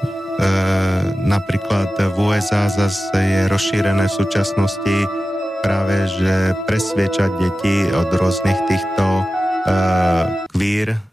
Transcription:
Already playing: E4 D5 E5
1.51 C#5
2.31 G#5
2.37 F#5
3.26 E5
4.11 D5
5.42 C#5
6.75 B4
6.80 A4
6.90 B4
7.60 C#5
8.47 G#5
9.34 F#5
10.21 E5

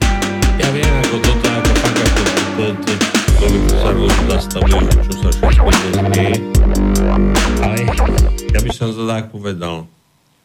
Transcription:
Already playing: G2 G3 A#3 F4, riser
0.01 G3 G4, kick, snare, closed hi-hat
0.22 snare, closed hi-hat
0.42 kick, snare, closed hi-hat
0.63 snare
0.83 A#3 A#4, kick, snare, closed hi-hat
1.04 snare, closed hi-hat
1.24 kick, snare, closed hi-hat
1.44 D4 D5, snare, closed hi-hat
1.65 kick, snare, closed hi-hat
1.76 snare
1.85 snare, closed hi-hat
1.96 snare
2.06 kick, snare, closed hi-hat
2.16 snare
2.26 snare
2.37 snare
2.87 snare
3.01 snare
3.15 snare
3.28 G1 G3 D4 F4 A#4, kick, closed hi-hat, crash, impact
3.49 G1, closed hi-hat
3.69 closed hi-hat
4.10 G1, snare, clap, closed hi-hat
4.21 A#1
4.30 closed hi-hat
4.51 closed hi-hat
4.61 A#1, kick
4.71 closed hi-hat
4.82 G1
4.91 kick, closed hi-hat
5.12 closed hi-hat
5.23 kick
5.32 closed hi-hat
5.43 A#1
5.53 kick
5.73 snare, clap, closed hi-hat
5.93 G2, closed hi-hat
6.14 closed hi-hat
6.34 closed hi-hat
6.55 G1, kick, closed hi-hat
6.75 G1, closed hi-hat
6.95 closed hi-hat
7.36 G1, snare, clap, closed hi-hat
7.47 A#1
7.57 closed hi-hat
7.77 closed hi-hat
7.88 A#1, kick
7.98 closed hi-hat
8.08 G1
8.18 kick, closed hi-hat
8.38 closed hi-hat
8.49 kick
8.59 closed hi-hat

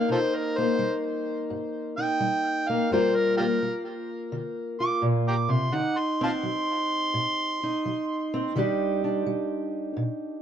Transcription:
Already playing: A#3
0.09 C3 D#4 F4 A4 C5
0.36 A#4
0.58 A#3 C5
0.79 G3
1.50 G2
1.97 D#4 G5
2.20 G3
2.69 A#3 F5
2.91 G2 G3 A#3 F4 A#4 C5
3.15 A#4
3.37 A#3 F4 G4 A#4
3.62 G3
4.32 D3
4.80 F4 D6
5.02 A#2
5.28 G5 A#5 D6
5.49 C3 C6
5.73 D3 D#4 F#5
5.99 C6
6.21 C4 F5 A5 C6
6.43 F#3
7.14 A2
7.63 D#4
7.85 F#3
8.34 C4
8.56 D#3 G3 D4 D#4 G4
9.04 D4
9.26 G3
9.97 A#2

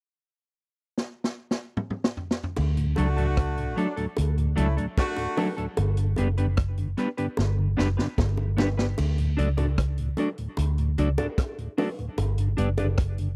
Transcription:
0.98 snare
1.24 snare
1.51 snare
1.77 mid tom
1.90 mid tom
2.04 snare
2.17 floor tom
2.31 snare
2.44 floor tom
2.57 D2, crash, high bongo
2.77 D2 A2, closed hi-hat
2.96 C#2 F#3 A3 D4 F#4 A4, closed hi-hat, high bongo
3.16 D2 A2 F#3 A3 D4 A4, closed hi-hat
3.37 kick, cross-stick, closed hi-hat
3.57 D2 A2, closed hi-hat
3.76 F#3 A3 D4 A4, closed hi-hat
3.96 D2 A2 F#3 A3 D4 A4, closed hi-hat
4.17 D2, closed hi-hat, high bongo
4.38 D2 A2, closed hi-hat
4.56 C#2 F#3 A3 C#4 D4 E4 A4, closed hi-hat
4.77 D2 A2 F#3 A3 D4 A4, closed hi-hat
4.98 A3 D4 F#4, kick, cross-stick, closed hi-hat, high bongo
5.17 D2 A2, closed hi-hat, high bongo
5.37 F#3 A3 D4 A4, open hi-hat, low bongo
5.57 D2 A2 F#3 A3 D4 A4, closed hi-hat
5.77 G1, closed hi-hat, high bongo
5.97 G2 D3, closed hi-hat
6.16 F#1 G3 B3 D4 G4 B4, closed hi-hat, high bongo
6.38 G2 D3 B3 D4 G4 B4, closed hi-hat
6.57 kick, cross-stick, closed hi-hat
6.77 G2 D3, closed hi-hat
6.97 G3 B3 D4 G4 B4, cross-stick, closed hi-hat
7.17 G2 D3 B3 D4 G4 B4, closed hi-hat
7.37 G1, snare, high bongo
7.59 G2 D3
7.77 F#1 G3 B3 D4 G4 B4, snare
7.97 G2 D3 B3 D4 G4 B4, snare
8.18 G1, kick, snare, high bongo
8.37 G2 D3, high bongo
8.57 G3 B3 D4 G4 B4, snare, low bongo
8.78 G2 D3 B3 D4 G4 B4, snare
8.98 D2, crash, high bongo
9.18 D2 A2, closed hi-hat
9.37 C#2 F#3 A3 D4 F#4 A4 D5, closed hi-hat
9.57 D2 A2 D4 F#4 A4 D5, closed hi-hat, high bongo
9.78 kick, cross-stick, closed hi-hat
9.98 D2 A2, closed hi-hat
10.17 F#3 A3 D4 F#4 A4 D5, closed hi-hat, low bongo
10.38 D2 A2, closed hi-hat
10.57 D2, closed hi-hat, high bongo
10.78 D2 A2, closed hi-hat
10.98 C#2 F#3 A3 D4 F#4 A4 D5, closed hi-hat
11.18 D2 A2 D4 F#4 A4 D5, closed hi-hat, high bongo
11.38 kick, cross-stick, closed hi-hat, high bongo
11.58 D2 A2, closed hi-hat
11.78 F#3 A3 D4 F#4 A4 D5, open hi-hat, low bongo
11.98 D2 A2, closed hi-hat
12.18 G1, closed hi-hat, high bongo
12.38 G2 D3, closed hi-hat
12.57 F#1 G3 B3 D4 G4 B4 D5, closed hi-hat
12.78 G2 D3 D4 G4 B4 D5, closed hi-hat, high bongo
12.98 kick, cross-stick, closed hi-hat
13.18 G2 D3, closed hi-hat

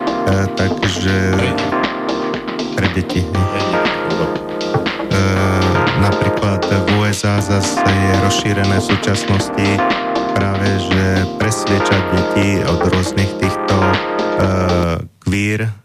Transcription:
Already playing: C3 D#3 A#3 F4
0.07 C2, closed hi-hat, open hi-hat
0.32 kick, closed hi-hat
0.46 snare
0.57 closed hi-hat, open hi-hat
0.71 G1
0.83 kick, snare, closed hi-hat
0.96 G1
1.08 snare, closed hi-hat, open hi-hat
1.33 C2 C3 D#3 A#3 D4, kick, closed hi-hat
1.58 snare, closed hi-hat, open hi-hat
1.72 C3 D#3 A#3 F4
1.83 kick, snare, closed hi-hat
2.09 C2, closed hi-hat, open hi-hat
2.22 snare
2.34 G1, kick, snare, closed hi-hat
2.48 snare
2.59 G1, closed hi-hat, open hi-hat
2.72 closed hi-hat
2.84 kick, snare, closed hi-hat
3.09 A#1, closed hi-hat, open hi-hat
3.35 F1 F3 G#3 D#4 G4, kick, closed hi-hat, crash
3.60 snare, closed hi-hat, open hi-hat
3.73 F3 G#3 D#4 A#4
3.85 kick, snare, closed hi-hat
4.10 F1, closed hi-hat, open hi-hat
4.36 kick, closed hi-hat
4.49 snare
4.61 closed hi-hat, open hi-hat
4.74 F2
4.86 kick, snare, closed hi-hat
4.99 C2
5.11 snare, closed hi-hat, open hi-hat
5.36 F1 F3 G#3 D#4 G4, kick, closed hi-hat
5.62 snare, closed hi-hat, open hi-hat
5.75 F3 G#3 D#4 A#4, closed hi-hat
5.87 kick, snare, closed hi-hat
6.12 F1, closed hi-hat, open hi-hat
6.25 closed hi-hat
6.37 C2, kick, closed hi-hat
6.62 F2, closed hi-hat, open hi-hat
6.76 closed hi-hat
6.88 kick, snare, closed hi-hat
7.13 closed hi-hat, open hi-hat
7.38 C2 C3 D#3 A#3 D4, kick, closed hi-hat
7.63 snare, closed hi-hat, open hi-hat
7.77 C3 D#3 A#3 F4
7.88 kick, snare, closed hi-hat
8.14 C2, closed hi-hat, open hi-hat
8.39 kick, closed hi-hat
8.52 snare
8.64 closed hi-hat, open hi-hat
8.77 G1
8.89 kick, snare, closed hi-hat
9.03 G1
9.14 snare, closed hi-hat, open hi-hat
9.21 snare, closed hi-hat
9.28 snare, closed hi-hat
9.34 snare, closed hi-hat
9.40 C2 C3 D#3 A#3 D4, kick, closed hi-hat
9.65 snare, closed hi-hat, open hi-hat
9.78 C3 D#3 A#3 F4, closed hi-hat
9.90 kick, snare, closed hi-hat
10.15 C2, closed hi-hat, open hi-hat
10.29 closed hi-hat
10.41 G1, kick, closed hi-hat
10.54 snare
10.66 G1, closed hi-hat, open hi-hat
10.79 closed hi-hat
10.91 kick, snare, closed hi-hat
11.16 A#1, closed hi-hat, open hi-hat
11.41 F1 F3 G#3 D#4 G4, kick, closed hi-hat
11.67 snare, closed hi-hat, open hi-hat
11.80 F3 G#3 D#4 A#4
11.92 kick, snare, closed hi-hat
12.17 F1, closed hi-hat, open hi-hat
12.42 kick, closed hi-hat
12.56 snare
12.67 closed hi-hat, open hi-hat
12.81 F2
12.93 kick, snare, closed hi-hat
13.06 C2
13.18 snare, closed hi-hat, open hi-hat
13.43 F1 F3 G#3 D#4 G4, kick, closed hi-hat
13.68 snare, closed hi-hat, open hi-hat
13.82 F3 G#3 D#4 A#4, closed hi-hat
13.94 kick, snare, closed hi-hat
14.19 F1, closed hi-hat, open hi-hat
14.32 closed hi-hat
14.44 C2, kick, closed hi-hat
14.69 F2, closed hi-hat, open hi-hat

